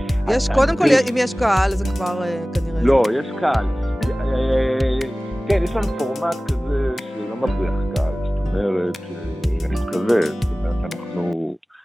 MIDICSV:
0, 0, Header, 1, 5, 480
1, 0, Start_track
1, 0, Tempo, 983607
1, 45, Time_signature, 4, 2, 24, 8
1, 5529, End_track
2, 0, Start_track
2, 0, Title_t, "Synth keys"
2, 0, Program_c, 0, 88
2, 0, Control_c, 0, 64, 127
2, 0, Note_on_c, 0, 55, 89
2, 0, Note_on_c, 0, 62, 81
2, 0, Note_on_c, 0, 65, 76
2, 0, Note_on_c, 0, 71, 94
2, 576, Note_off_c, 0, 55, 0
2, 579, Note_off_c, 0, 62, 0
2, 583, Note_off_c, 0, 65, 0
2, 603, Note_off_c, 0, 71, 0
2, 894, Note_on_c, 0, 55, 78
2, 902, Note_on_c, 0, 62, 73
2, 909, Note_on_c, 0, 65, 69
2, 917, Note_on_c, 0, 71, 86
2, 1247, Note_off_c, 0, 65, 0
2, 1251, Note_off_c, 0, 71, 0
2, 1487, Note_on_c, 0, 69, 59
2, 1490, Note_on_c, 0, 65, 52
2, 1551, Note_off_c, 0, 55, 0
2, 1555, Note_off_c, 0, 62, 0
2, 1618, Note_off_c, 0, 69, 0
2, 1620, Note_off_c, 0, 65, 0
2, 1626, Note_on_c, 0, 71, 67
2, 1629, Note_on_c, 0, 67, 59
2, 1721, Note_off_c, 0, 71, 0
2, 1723, Note_off_c, 0, 67, 0
2, 1728, Note_on_c, 0, 74, 70
2, 1731, Note_on_c, 0, 71, 56
2, 1859, Note_off_c, 0, 74, 0
2, 1860, Note_off_c, 0, 71, 0
2, 1868, Note_on_c, 0, 77, 59
2, 1871, Note_on_c, 0, 74, 51
2, 1956, Note_on_c, 0, 57, 104
2, 1963, Note_on_c, 0, 64, 96
2, 1971, Control_c, 0, 64, 0
2, 1971, Note_on_c, 0, 67, 92
2, 1978, Note_on_c, 0, 72, 111
2, 2069, Control_c, 0, 64, 127
2, 2094, Note_off_c, 0, 77, 0
2, 2096, Note_off_c, 0, 74, 0
2, 2541, Note_off_c, 0, 57, 0
2, 2544, Note_off_c, 0, 64, 0
2, 2548, Note_off_c, 0, 67, 0
2, 2552, Note_off_c, 0, 72, 0
2, 2675, Note_on_c, 0, 57, 68
2, 2683, Note_on_c, 0, 64, 68
2, 2690, Note_on_c, 0, 67, 65
2, 2698, Note_on_c, 0, 72, 75
2, 2790, Note_off_c, 0, 57, 0
2, 2793, Note_off_c, 0, 64, 0
2, 2797, Note_off_c, 0, 67, 0
2, 2801, Note_off_c, 0, 72, 0
2, 2815, Note_on_c, 0, 57, 81
2, 2822, Note_on_c, 0, 64, 75
2, 2830, Note_on_c, 0, 67, 74
2, 2837, Note_on_c, 0, 71, 67
2, 2857, Note_off_c, 0, 71, 0
2, 2869, Note_on_c, 0, 72, 89
2, 3569, Note_off_c, 0, 57, 0
2, 3573, Note_off_c, 0, 64, 0
2, 3577, Note_off_c, 0, 67, 0
2, 3597, Note_off_c, 0, 72, 0
2, 3636, Note_on_c, 0, 55, 86
2, 3644, Note_on_c, 0, 62, 76
2, 3651, Control_c, 0, 64, 0
2, 3651, Note_on_c, 0, 65, 80
2, 3659, Note_on_c, 0, 71, 91
2, 3743, Control_c, 0, 64, 127
2, 4416, Note_off_c, 0, 55, 0
2, 4420, Note_off_c, 0, 62, 0
2, 4424, Note_off_c, 0, 65, 0
2, 4428, Note_off_c, 0, 71, 0
2, 4734, Note_on_c, 0, 55, 84
2, 4742, Note_on_c, 0, 62, 74
2, 4749, Note_on_c, 0, 65, 74
2, 4757, Note_on_c, 0, 74, 88
2, 5391, Note_off_c, 0, 55, 0
2, 5395, Note_off_c, 0, 62, 0
2, 5399, Note_off_c, 0, 65, 0
2, 5402, Note_off_c, 0, 74, 0
2, 5529, End_track
3, 0, Start_track
3, 0, Title_t, "Steel-string acoustic guitar"
3, 0, Program_c, 1, 25
3, 0, Note_on_c, 1, 55, 57
3, 45, Note_on_c, 1, 43, 81
3, 285, Note_on_c, 1, 57, 56
3, 300, Note_off_c, 1, 55, 0
3, 424, Note_off_c, 1, 57, 0
3, 424, Note_on_c, 1, 59, 50
3, 525, Note_on_c, 1, 53, 58
3, 1000, Note_off_c, 1, 59, 0
3, 1006, Note_on_c, 1, 59, 66
3, 1479, Note_off_c, 1, 53, 0
3, 1482, Note_off_c, 1, 59, 0
3, 1485, Note_on_c, 1, 53, 57
3, 1488, Note_on_c, 1, 59, 61
3, 1491, Note_on_c, 1, 62, 66
3, 1719, Note_off_c, 1, 53, 0
3, 1725, Note_on_c, 1, 53, 60
3, 1963, Note_off_c, 1, 43, 0
3, 1965, Note_on_c, 1, 45, 82
3, 2021, Note_off_c, 1, 53, 0
3, 2022, Note_off_c, 1, 59, 0
3, 2024, Note_off_c, 1, 62, 0
3, 2205, Note_on_c, 1, 60, 57
3, 2445, Note_on_c, 1, 55, 62
3, 2920, Note_off_c, 1, 60, 0
3, 2926, Note_on_c, 1, 60, 65
3, 3403, Note_off_c, 1, 60, 0
3, 3404, Note_off_c, 1, 55, 0
3, 3406, Note_on_c, 1, 55, 59
3, 3409, Note_on_c, 1, 60, 62
3, 3412, Note_on_c, 1, 64, 67
3, 3644, Note_off_c, 1, 45, 0
3, 3645, Note_on_c, 1, 43, 75
3, 3703, Note_off_c, 1, 60, 0
3, 3704, Note_off_c, 1, 64, 0
3, 3880, Note_off_c, 1, 43, 0
3, 3886, Note_on_c, 1, 43, 83
3, 4126, Note_on_c, 1, 59, 56
3, 4363, Note_off_c, 1, 55, 0
3, 4365, Note_on_c, 1, 53, 62
3, 4844, Note_off_c, 1, 59, 0
3, 4846, Note_on_c, 1, 57, 64
3, 4985, Note_off_c, 1, 57, 0
3, 4985, Note_on_c, 1, 59, 54
3, 5321, Note_off_c, 1, 53, 0
3, 5324, Note_off_c, 1, 59, 0
3, 5327, Note_on_c, 1, 53, 62
3, 5329, Note_on_c, 1, 59, 61
3, 5333, Note_on_c, 1, 62, 70
3, 5529, Note_off_c, 1, 43, 0
3, 5529, Note_off_c, 1, 53, 0
3, 5529, Note_off_c, 1, 59, 0
3, 5529, Note_off_c, 1, 62, 0
3, 5529, End_track
4, 0, Start_track
4, 0, Title_t, "Sub bass"
4, 0, Program_c, 2, 38
4, 46, Note_on_c, 2, 31, 112
4, 350, Note_off_c, 2, 31, 0
4, 666, Note_on_c, 2, 35, 44
4, 706, Note_off_c, 2, 35, 0
4, 766, Note_on_c, 2, 35, 93
4, 959, Note_off_c, 2, 35, 0
4, 1246, Note_on_c, 2, 33, 80
4, 1438, Note_off_c, 2, 33, 0
4, 1730, Note_on_c, 2, 34, 91
4, 1921, Note_off_c, 2, 34, 0
4, 1966, Note_on_c, 2, 33, 95
4, 2271, Note_off_c, 2, 33, 0
4, 2586, Note_on_c, 2, 31, 43
4, 2625, Note_off_c, 2, 31, 0
4, 2686, Note_on_c, 2, 31, 90
4, 2879, Note_off_c, 2, 31, 0
4, 3166, Note_on_c, 2, 33, 88
4, 3358, Note_off_c, 2, 33, 0
4, 3646, Note_on_c, 2, 31, 101
4, 3839, Note_off_c, 2, 31, 0
4, 3886, Note_on_c, 2, 31, 109
4, 4191, Note_off_c, 2, 31, 0
4, 4505, Note_on_c, 2, 35, 45
4, 4545, Note_off_c, 2, 35, 0
4, 4606, Note_on_c, 2, 35, 97
4, 4799, Note_off_c, 2, 35, 0
4, 5086, Note_on_c, 2, 33, 80
4, 5279, Note_off_c, 2, 33, 0
4, 5529, End_track
5, 0, Start_track
5, 0, Title_t, "Drums"
5, 45, Note_on_c, 9, 36, 116
5, 45, Note_on_c, 9, 42, 68
5, 94, Note_off_c, 9, 36, 0
5, 94, Note_off_c, 9, 42, 0
5, 525, Note_on_c, 9, 42, 65
5, 527, Note_on_c, 9, 26, 111
5, 574, Note_off_c, 9, 42, 0
5, 575, Note_off_c, 9, 26, 0
5, 765, Note_on_c, 9, 36, 88
5, 765, Note_on_c, 9, 42, 40
5, 814, Note_off_c, 9, 36, 0
5, 814, Note_off_c, 9, 42, 0
5, 835, Note_on_c, 9, 42, 48
5, 884, Note_off_c, 9, 42, 0
5, 904, Note_on_c, 9, 42, 53
5, 953, Note_off_c, 9, 42, 0
5, 955, Note_on_c, 9, 42, 60
5, 1004, Note_off_c, 9, 42, 0
5, 1006, Note_on_c, 9, 42, 59
5, 1055, Note_off_c, 9, 42, 0
5, 1245, Note_on_c, 9, 36, 88
5, 1247, Note_on_c, 9, 42, 62
5, 1294, Note_off_c, 9, 36, 0
5, 1296, Note_off_c, 9, 42, 0
5, 1485, Note_on_c, 9, 42, 69
5, 1489, Note_on_c, 9, 26, 114
5, 1534, Note_off_c, 9, 42, 0
5, 1538, Note_off_c, 9, 26, 0
5, 1729, Note_on_c, 9, 36, 91
5, 1778, Note_off_c, 9, 36, 0
5, 1965, Note_on_c, 9, 36, 118
5, 1966, Note_on_c, 9, 42, 68
5, 2014, Note_off_c, 9, 36, 0
5, 2015, Note_off_c, 9, 42, 0
5, 2344, Note_on_c, 9, 36, 95
5, 2393, Note_off_c, 9, 36, 0
5, 2445, Note_on_c, 9, 42, 61
5, 2447, Note_on_c, 9, 26, 109
5, 2494, Note_off_c, 9, 42, 0
5, 2495, Note_off_c, 9, 26, 0
5, 2685, Note_on_c, 9, 36, 88
5, 2685, Note_on_c, 9, 42, 41
5, 2734, Note_off_c, 9, 36, 0
5, 2734, Note_off_c, 9, 42, 0
5, 2765, Note_on_c, 9, 42, 45
5, 2814, Note_off_c, 9, 42, 0
5, 2846, Note_on_c, 9, 42, 49
5, 2894, Note_off_c, 9, 42, 0
5, 2926, Note_on_c, 9, 42, 53
5, 2974, Note_off_c, 9, 42, 0
5, 3005, Note_on_c, 9, 42, 58
5, 3053, Note_off_c, 9, 42, 0
5, 3085, Note_on_c, 9, 42, 61
5, 3134, Note_off_c, 9, 42, 0
5, 3165, Note_on_c, 9, 36, 85
5, 3166, Note_on_c, 9, 42, 62
5, 3214, Note_off_c, 9, 36, 0
5, 3215, Note_off_c, 9, 42, 0
5, 3405, Note_on_c, 9, 42, 72
5, 3409, Note_on_c, 9, 26, 113
5, 3454, Note_off_c, 9, 42, 0
5, 3458, Note_off_c, 9, 26, 0
5, 3885, Note_on_c, 9, 36, 115
5, 3886, Note_on_c, 9, 42, 72
5, 3934, Note_off_c, 9, 36, 0
5, 3935, Note_off_c, 9, 42, 0
5, 4365, Note_on_c, 9, 42, 63
5, 4367, Note_on_c, 9, 26, 104
5, 4414, Note_off_c, 9, 42, 0
5, 4415, Note_off_c, 9, 26, 0
5, 4605, Note_on_c, 9, 36, 92
5, 4605, Note_on_c, 9, 42, 40
5, 4654, Note_off_c, 9, 36, 0
5, 4654, Note_off_c, 9, 42, 0
5, 4685, Note_on_c, 9, 42, 45
5, 4734, Note_off_c, 9, 42, 0
5, 4766, Note_on_c, 9, 42, 49
5, 4814, Note_off_c, 9, 42, 0
5, 4846, Note_on_c, 9, 42, 54
5, 4894, Note_off_c, 9, 42, 0
5, 4925, Note_on_c, 9, 42, 60
5, 4974, Note_off_c, 9, 42, 0
5, 5006, Note_on_c, 9, 42, 64
5, 5055, Note_off_c, 9, 42, 0
5, 5085, Note_on_c, 9, 36, 90
5, 5086, Note_on_c, 9, 42, 59
5, 5134, Note_off_c, 9, 36, 0
5, 5135, Note_off_c, 9, 42, 0
5, 5325, Note_on_c, 9, 42, 73
5, 5329, Note_on_c, 9, 26, 113
5, 5374, Note_off_c, 9, 42, 0
5, 5378, Note_off_c, 9, 26, 0
5, 5529, End_track
0, 0, End_of_file